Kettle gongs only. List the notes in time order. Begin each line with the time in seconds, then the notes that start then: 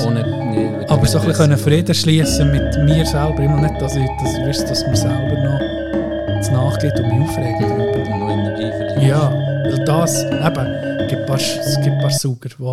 Already playing: C#3 C#4
0.25 D4
0.90 G#2
1.56 D4
2.23 C#4
2.28 C#2
2.91 D4
4.26 D4
4.94 D4
5.59 D4
6.27 G#2
6.95 D4
7.61 G#4
8.29 D4
8.96 C#3
9.64 D4
10.31 C#4
11.01 D4
11.66 C#3